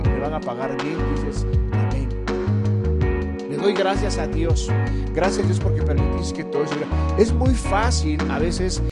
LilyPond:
<<
  \new Staff \with { instrumentName = "Clean electric guitar" } { \time 4/4 \key gis \minor \tempo 4 = 81 <ais b cis' fis'>16 r8 <ais b cis' fis'>16 r16 <ais b cis' fis'>16 r8. <ais b cis' fis'>16 r4. | <ais b cis' fis'>16 r8 <ais b cis' gis'>16 r16 <ais b cis' fis'>16 r8. <ais b cis' fis'>16 r4. | <cis' dis' fis'>16 r8 <cis' dis' fis'>16 r16 <cis' dis' fis'>16 r8. <cis' dis' fis'>16 r4. | }
  \new Staff \with { instrumentName = "FM electric piano" } { \time 4/4 \key gis \minor <gis cis' fis' ais'>2. <gis cis' fis' ais'>4 | <gis cis' fis' ais'>2. <gis cis' fis' ais'>4 | <fis ais cis' dis' ais'>2. <fis ais cis' dis' ais'>4 | }
  \new Staff \with { instrumentName = "FM bass" } { \clef bass \time 4/4 \key gis \minor gis,,8 r8. gis,,8 gis,,16 gis,16 gis,16 gis,,8. gis,16 gis,16 dis,16~ | dis,8 r8. gis,,8 gis,,16 r16 gis,16 gis,,8. gis,16 gis,16 dis,16~ | dis,8 r8. dis,8 dis,16 dis,,16 dis,,16 dis,8. dis,,16 dis,,16 ais,,16 | }
  \new DrumStaff \with { instrumentName = "Drums" } \drummode { \time 4/4 <hh bd>16 hh16 hh16 hh16 <hc hh>16 hh16 hh16 hh16 <hh bd>16 hh16 hh16 hh16 <hc hh>16 hh16 hh16 hh16 | <hh bd>16 hh16 hh16 hh16 <hc hh>16 hh16 hh16 hh16 <hh bd>16 hh16 hh16 hh16 <hc hh>16 hh16 <hh bd>16 hh16 | <hh bd>16 hh16 hh16 hh16 <hc hh>16 hh16 hh16 hh16 <hh bd>16 hh16 hh16 hh16 <hc hh>16 hh16 hh16 hh16 | }
>>